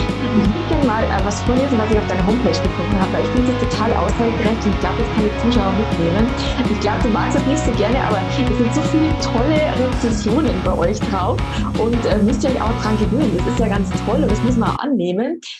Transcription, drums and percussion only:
0.08 snare loud
0.08 crash medium
0.44 kick loud
0.44 crash medium
0.73 kick loud
0.82 snare loud
0.82 crash medium
1.19 kick loud
1.19 crash medium
1.47 kick medium
1.56 snare loud
1.56 crash medium
1.92 kick loud
1.92 crash medium
2.20 kick loud
2.29 snare loud
2.29 crash medium
2.65 kick loud
2.65 crash medium
2.92 kick loud
3.01 snare loud
3.01 crash medium
3.37 kick loud
3.37 crash medium
3.64 kick loud
3.73 snare medium
3.90 floor tom loud
4.08 kick loud
4.08 crash medium
4.45 snare loud
4.45 crash medium
4.73 kick medium
4.81 kick medium
4.81 crash medium
5.00 kick medium
5.18 snare loud
5.18 crash medium
5.54 kick loud
5.54 crash medium
5.91 snare loud
5.91 crash medium
6.19 kick medium
6.29 kick loud
6.29 crash medium
6.46 kick medium
6.64 snare loud
6.64 crash medium
7.01 kick loud
7.01 crash medium
7.37 snare loud
7.37 crash medium
7.65 kick medium
7.74 kick loud
7.74 crash medium
7.92 kick medium
8.10 snare loud
8.10 crash medium
8.47 kick loud
8.47 crash medium
8.84 snare loud
8.84 crash medium
9.11 kick medium
9.20 kick loud
9.20 crash medium
9.38 kick medium
9.56 snare loud
9.56 crash medium
9.75 snare medium
9.92 kick loud
9.92 crash loud
10.11 kick medium
10.29 snare loud
10.29 open hi-hat medium
10.48 kick loud
10.66 kick loud
10.66 open hi-hat medium
10.84 kick medium
11.02 snare loud
11.02 open hi-hat medium
11.39 kick loud
11.39 open hi-hat medium
11.57 kick medium
11.75 snare loud
11.75 open hi-hat medium
11.93 kick medium
12.12 kick loud
12.12 open hi-hat medium
12.30 kick medium
12.48 snare loud
12.48 open hi-hat medium
12.66 kick loud
12.84 open hi-hat medium
13.03 kick medium
13.21 snare loud
13.21 open hi-hat medium
13.39 kick medium
13.57 kick loud
13.57 open hi-hat medium
13.76 kick medium
13.94 snare loud
13.94 open hi-hat medium
14.29 kick loud
14.29 open hi-hat medium
14.48 kick medium
14.66 snare loud
14.66 open hi-hat medium

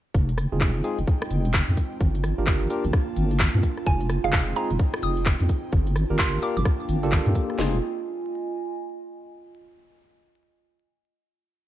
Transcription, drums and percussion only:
0.14 kick loud
0.14 closed hi-hat medium
0.29 closed hi-hat medium
0.38 cross-stick medium
0.38 open hi-hat loud
0.61 kick loud
0.61 clap loud
0.84 open hi-hat loud
0.99 closed hi-hat medium
1.07 kick loud
1.07 closed hi-hat medium
1.22 cross-stick medium
1.31 open hi-hat loud
1.45 closed hi-hat medium
1.54 kick loud
1.54 clap loud
1.68 closed hi-hat soft
1.77 kick medium
1.77 open hi-hat loud
2.00 kick loud
2.00 closed hi-hat medium
2.15 closed hi-hat medium
2.24 cross-stick medium
2.24 open hi-hat loud
2.47 kick loud
2.47 clap loud
2.70 open hi-hat loud
2.85 closed hi-hat medium
2.93 kick loud
2.93 cross-stick medium
2.93 closed hi-hat medium
3.17 open hi-hat loud
3.31 closed hi-hat medium
3.40 kick loud
3.40 clap loud
3.54 closed hi-hat soft
3.63 kick medium
3.63 open hi-hat loud
3.77 cross-stick soft
3.86 kick loud
3.86 closed hi-hat medium
4.01 closed hi-hat medium
4.09 cross-stick medium
4.09 open hi-hat loud
4.33 kick loud
4.33 clap loud
4.56 open hi-hat loud
4.71 closed hi-hat medium
4.79 kick loud
4.79 closed hi-hat medium
4.94 cross-stick medium
5.03 open hi-hat loud
5.17 closed hi-hat medium
5.26 kick loud
5.26 clap loud
5.40 closed hi-hat soft
5.49 kick medium
5.49 open hi-hat loud
5.72 kick loud
5.72 closed hi-hat medium
5.87 closed hi-hat medium
5.96 cross-stick medium
5.96 open hi-hat loud
6.19 kick loud
6.19 clap loud
6.42 open hi-hat loud
6.57 closed hi-hat medium
6.65 kick loud
6.65 cross-stick medium
6.65 closed hi-hat medium
6.89 open hi-hat loud
7.03 closed hi-hat medium
7.12 kick loud
7.12 clap loud
7.26 closed hi-hat soft
7.35 kick medium
7.35 open hi-hat loud
7.50 cross-stick soft
7.59 snare loud

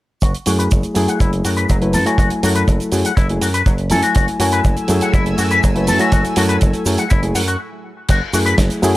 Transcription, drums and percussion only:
0.22 kick loud
0.22 closed hi-hat medium
0.22 shaker soft
0.35 closed hi-hat soft
0.46 open hi-hat loud
0.46 shaker medium
0.59 closed hi-hat medium
0.59 shaker soft
0.71 kick loud
0.71 closed hi-hat medium
0.71 shaker soft
0.83 closed hi-hat soft
0.83 shaker soft
0.95 open hi-hat medium
0.95 shaker medium
1.08 closed hi-hat medium
1.08 shaker soft
1.20 kick loud
1.20 closed hi-hat medium
1.20 shaker soft
1.33 closed hi-hat soft
1.45 open hi-hat loud
1.45 shaker medium
1.57 closed hi-hat medium
1.57 shaker soft
1.69 kick loud
1.69 closed hi-hat medium
1.69 shaker soft
1.82 closed hi-hat soft
1.93 open hi-hat medium
1.93 shaker medium
2.06 closed hi-hat medium
2.06 shaker soft
2.18 kick loud
2.18 closed hi-hat medium
2.18 shaker soft
2.30 closed hi-hat soft
2.43 open hi-hat loud
2.43 shaker medium
2.55 closed hi-hat medium
2.55 shaker soft
2.68 kick loud
2.68 closed hi-hat medium
2.68 shaker soft
2.80 closed hi-hat soft
2.80 shaker soft
2.92 open hi-hat medium
2.92 shaker medium
3.05 closed hi-hat medium
3.05 shaker soft
3.17 kick loud
3.17 closed hi-hat medium
3.17 shaker soft
3.29 closed hi-hat soft
3.42 open hi-hat loud
3.42 shaker medium
3.54 closed hi-hat medium
3.54 shaker soft
3.66 kick loud
3.66 closed hi-hat medium
3.66 shaker soft
3.78 closed hi-hat soft
3.90 open hi-hat medium
3.90 shaker medium
4.02 closed hi-hat medium
4.02 shaker soft
4.15 kick loud
4.15 closed hi-hat medium
4.15 shaker soft
4.28 closed hi-hat soft
4.40 open hi-hat loud
4.40 shaker medium
4.52 closed hi-hat medium
4.52 shaker soft
4.64 kick loud
4.64 closed hi-hat medium
4.64 shaker medium
4.77 closed hi-hat soft
4.77 shaker soft
4.88 open hi-hat loud
4.88 shaker medium
5.01 closed hi-hat medium
5.01 shaker soft
5.14 kick loud
5.14 closed hi-hat medium
5.14 shaker medium
5.26 closed hi-hat soft
5.38 open hi-hat medium
5.38 shaker medium
5.51 closed hi-hat medium
5.51 shaker soft
5.64 kick loud
5.64 closed hi-hat medium
5.64 shaker medium
5.76 closed hi-hat soft
5.87 open hi-hat medium
5.87 shaker medium
5.99 closed hi-hat medium
5.99 shaker soft
6.12 kick loud
6.12 closed hi-hat medium
6.12 shaker soft
6.25 closed hi-hat soft
6.25 shaker soft
6.36 open hi-hat loud
6.36 shaker medium
6.49 closed hi-hat medium
6.49 shaker soft
6.61 kick loud
6.61 closed hi-hat medium
6.61 shaker soft
6.73 closed hi-hat soft
6.73 shaker soft
6.86 open hi-hat loud
6.86 shaker medium
6.98 closed hi-hat medium
6.98 shaker soft
7.10 kick loud
7.10 closed hi-hat medium
7.10 shaker soft
7.23 closed hi-hat soft
7.35 open hi-hat loud
7.35 shaker medium
7.48 closed hi-hat medium
7.48 shaker soft
8.08 kick loud
8.08 closed hi-hat medium
8.08 crash medium
8.08 shaker soft
8.34 open hi-hat loud
8.34 shaker medium
8.46 closed hi-hat medium
8.46 shaker soft
8.58 kick loud
8.58 snare loud
8.58 closed hi-hat medium
8.58 shaker medium
8.70 closed hi-hat soft
8.70 shaker soft
8.83 open hi-hat medium
8.83 shaker medium

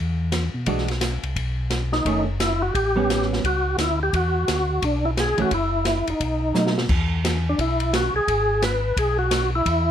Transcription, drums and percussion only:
0.32 snare soft
0.32 hi-hat pedal soft
0.32 ride medium
0.66 kick soft
0.66 ride soft
0.78 snare soft
0.88 snare soft
0.88 ride soft
1.01 snare medium
1.01 hi-hat pedal soft
1.01 ride medium
1.23 ride soft
1.36 kick soft
1.36 ride soft
1.70 snare soft
1.70 hi-hat pedal soft
1.70 ride soft
1.92 snare soft
2.05 kick soft
2.05 ride soft
2.40 snare medium
2.40 hi-hat pedal medium
2.40 ride medium
2.75 kick soft
2.75 ride soft
3.10 snare soft
3.10 hi-hat pedal soft
3.10 ride soft
3.22 snare soft
3.33 snare soft
3.44 kick soft
3.44 ride soft
3.78 snare soft
3.78 hi-hat pedal medium
3.78 ride soft
4.13 kick soft
4.13 ride medium
4.48 snare medium
4.48 hi-hat pedal soft
4.48 ride soft
4.82 kick soft
4.82 ride medium
5.17 snare medium
5.17 hi-hat pedal soft
5.17 ride medium
5.38 ride soft
5.51 kick soft
5.51 ride soft
5.85 snare soft
5.85 hi-hat pedal soft
5.85 ride soft
6.07 ride soft
6.20 kick soft
6.20 ride soft
6.55 snare soft
6.55 hi-hat pedal medium
6.67 snare soft
6.78 snare medium
6.89 kick medium
6.89 crash medium
7.25 snare medium
7.25 hi-hat pedal soft
7.25 ride medium
7.58 kick soft
7.58 ride soft
7.80 ride soft
7.93 snare medium
7.93 hi-hat pedal medium
7.93 ride medium
8.28 kick soft
8.28 ride soft
8.62 snare medium
8.62 hi-hat pedal soft
8.62 ride soft
8.97 kick soft
8.97 ride medium
9.31 snare medium
9.31 hi-hat pedal medium
9.31 ride medium
9.66 kick soft
9.66 ride medium

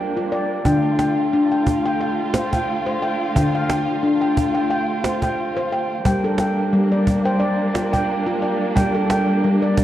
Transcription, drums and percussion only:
0.32 cajon slap soft
0.65 cajon bass medium
0.99 cajon slap soft
1.51 cajon slap soft
1.67 cajon bass soft
2.01 cajon slap soft
2.34 cajon slap medium
2.53 cajon bass soft
3.36 cajon bass medium
3.69 cajon slap medium
4.22 cajon slap soft
4.37 cajon bass soft
4.70 cajon slap soft
5.04 cajon slap medium
5.22 cajon bass soft
6.05 cajon bass medium
6.38 cajon slap soft
6.91 cajon slap soft
7.07 cajon bass soft
7.41 cajon slap soft
7.75 cajon slap medium
7.93 cajon bass soft
8.77 cajon bass medium
9.10 cajon slap medium
9.62 cajon slap soft
9.77 cajon bass medium

